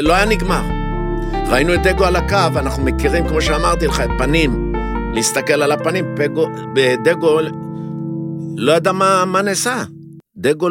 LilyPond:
<<
  \new Staff \with { instrumentName = "Grand piano" } { \time 4/4 \key d \minor \tempo 4 = 141 c''8 bes'8 a'8 a'4. g'8 a'8 | g'8 a'8 bes'8 a'4. g'8 c''8 | d''8 c''8 bes'8 bes'4. a'8 bes'8 | a'8 c''8 d''8 c''4. a'4 |
a'2. r4 | r1 | }
  \new Staff \with { instrumentName = "Tine electric piano" } { \time 4/4 \key d \minor f4 d'4 f'8 e'8 d'8 a8 | e4 c'4 e''8 e'8 c'8 g8 | f4 bes4 f'8 d'8 bes8 g8 | r1 |
r1 | r1 | }
  \new Staff \with { instrumentName = "Analog synth pad" } { \clef bass \time 4/4 \key d \minor << { e''1~ | e''1 | f'1 | e'1 |
<d f a e'>1~ | <d f a e'>1 | } \\ { <d f a>1 | <c e g>1 | <d bes>1 | <c e a>1 |
r1 | r1 | } >> }
  \new Staff \with { instrumentName = "808-style bass" } { \clef bass \time 4/4 \key d \minor d,,4. d,,2~ d,,8 | c,4~ c,16 c8~ c32 c,8~ c,32 c,4. | g,,8. bes,,8. g,,2~ g,,8 | r1 |
r1 | r1 | }
>>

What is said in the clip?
לא היה נגמר. ראינו את דגו על הקו, אנחנו מכירים, כמו שאמרתי לך, פנים, להסתכל על הפנים, פגו, בדגו לא ידע מה, מה נעשה. דגו